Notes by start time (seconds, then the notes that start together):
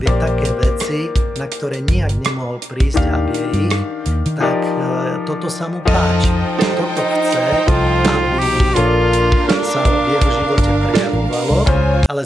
0.06 A#1 A#3 G4 C5 D5, kick, closed hi-hat
0.27 closed hi-hat
0.45 closed hi-hat
0.63 muted fingered electric bass stroke, kick, closed hi-hat
0.80 cross-stick, closed hi-hat
1.16 kick, closed hi-hat
1.36 closed hi-hat
1.52 closed hi-hat
1.73 closed hi-hat
1.88 G1, kick, closed hi-hat
2.09 closed hi-hat
2.25 cross-stick, closed hi-hat
2.62 closed hi-hat
2.80 kick, closed hi-hat
2.94 D#2 D#3 D4 G4 F5, kick, closed hi-hat
3.34 closed hi-hat
3.53 G2, closed hi-hat
3.70 cross-stick, closed hi-hat
4.06 D#2, closed hi-hat
4.26 D#3, closed hi-hat
4.40 F3 D#4 G4 A#4 D5
5.85 F2 F3 D#4 F4 A4 C5 D#5 G5, kick, crash
6.24 kick, closed hi-hat
6.59 D#4 A4 C5, snare, closed hi-hat
6.96 D#4, closed hi-hat
7.32 closed hi-hat
7.52 muted fingered electric bass stroke
7.67 C2 F3 F4 A4 D#5, kick, closed hi-hat
8.05 D#4 A4 C5, snare, closed hi-hat
8.39 G4, open hi-hat
8.60 kick
8.74 A#1 A#3 D4 F4 A4 A#4 C#5 F5, closed hi-hat
8.84 D5
9.13 closed hi-hat
9.32 kick
9.47 D4 F4 A4 D5, snare, closed hi-hat
9.85 kick, closed hi-hat
10.21 kick, closed hi-hat
10.42 muted fingered electric bass stroke
10.58 G1, kick, closed hi-hat
10.94 F4 A4 D5, muted fingered electric bass stroke, snare, closed hi-hat
11.13 A1
11.33 open hi-hat
11.50 C2
11.65 C#2 C#3 C#4 F4 C5 C#5 G#5, kick, closed hi-hat